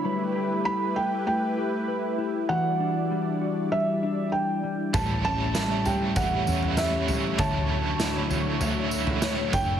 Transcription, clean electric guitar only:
X:1
M:4/4
L:1/8
Q:1/4=98
K:Edor
V:1 name="Clean electric guitar"
[G,B] G E B A, G B E | [E,F] D G, F G, D2 G, | [A,,G] C G, G E, C G G, | [D,c] F D c A,2 c D |]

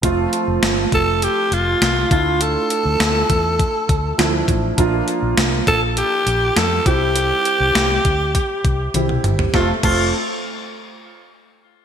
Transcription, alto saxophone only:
X:1
M:4/4
L:1/8
Q:1/4=101
K:F
V:1 name="Alto saxophone"
z3 A G F2 F | A6- A z | z3 A G2 A G- | G6 z2 |
F F z6 |]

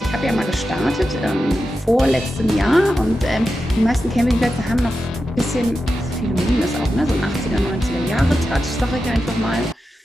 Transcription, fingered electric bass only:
X:1
M:4/4
L:1/16
Q:1/4=124
K:Em
V:1 name="Fingered electric bass" clef=bass
G,,,4 G,,,2 G,,,2 D,,4 G,,,2 G,,,2 | E,,, E,,, E,,, E,,, E,,, D,,3 E,,, E,,, G,,,2 E,,, E,,, B,,, E,,,- | E,,, E,,, E,,, E,, E,,,2 E,,, E,,,3 E,,, E,,, G,,,2 E,,, E,,, | E,,, E,,, E,,, E,,, E,,, D,,3 E,,, E,,, G,,,2 E,,, E,,, B,,, E,,, |
B,,,2 D,, A,,, E,,,2 D,,2 ^A,,, G,,, E,,, D,, =A,,,4 |]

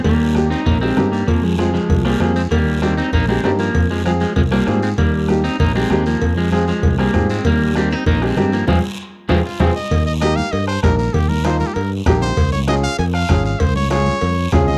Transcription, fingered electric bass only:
X:1
M:4/4
L:1/8
Q:1/4=195
K:Ebmix
V:1 name="Fingered electric bass" clef=bass
E,,4 B,,,2 G,,2 | F,,4 C,,2 F,,2 | E,,4 B,,,2 G,,2 | F,,4 C,,2 A,,2 |
E,,4 B,,,2 E,,2 | F,,4 C,,2 A,,2 | E,,4 B,,,2 G,,2 | F,, z3 F,, z F,, z |
E,,4 G,,2 B,,,2 | E,,4 G,,2 B,,,2 | D,,4 F,,2 A,,,2 | D,,4 F,,2 D,,2 |]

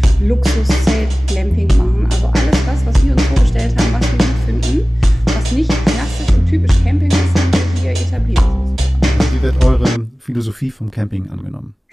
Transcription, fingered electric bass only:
X:1
M:4/4
L:1/16
Q:"Swing 16ths" 1/4=72
K:Bb
V:1 name="Fingered electric bass" clef=bass
C,,6- C,, =E,, B,,,4 C,,4 | B,,,12- B,,,2 F,,2- | F,,6- F,, A,,, C,,2 C,,4- C,, z |]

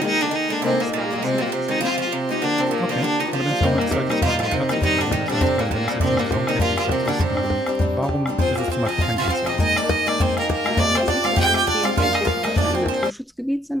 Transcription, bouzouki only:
X:1
M:4/4
L:1/8
Q:"Swing" 1/4=201
K:Fdor
V:1 name="Bouzouki" clef=bass
E, D, E, D, C, B,, B,,2 | C, B,, C, E, F, F, C,2 | D, C, B,, F, D, E, F,2 | C, B,, C, E, F, F, C, E, |
E, D, E, D, C, B,, B,, B,, | C, B,, C, E, F, F, C, D, | C,6 z2 | C B, C E F F C E |
E D E D C B, B,2 | D C D F G G D F | F E F E D C C2 |]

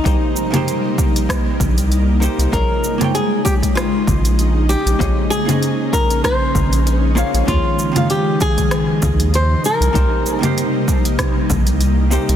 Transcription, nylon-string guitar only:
X:1
M:4/4
L:1/8
Q:"Swing 16ths" 1/4=97
K:Bbdor
V:1 name="Nylon-string guitar"
E3 z4 z | B2 A G F3 G- | G A2 B c3 z | F2 G A3 c B- |
B6 z2 |]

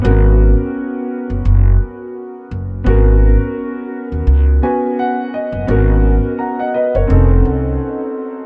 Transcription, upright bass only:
X:1
M:4/4
L:1/16
Q:"Swing 16ths" 1/4=85
K:G#m
V:1 name="Upright bass" clef=bass
G,,,3 z4 F,,, F,,,2 z4 F,,,2 | G,,,3 z4 D,, C,,2 z4 z F,,, | G,,,3 z4 F,,, =F,,,2 z6 |]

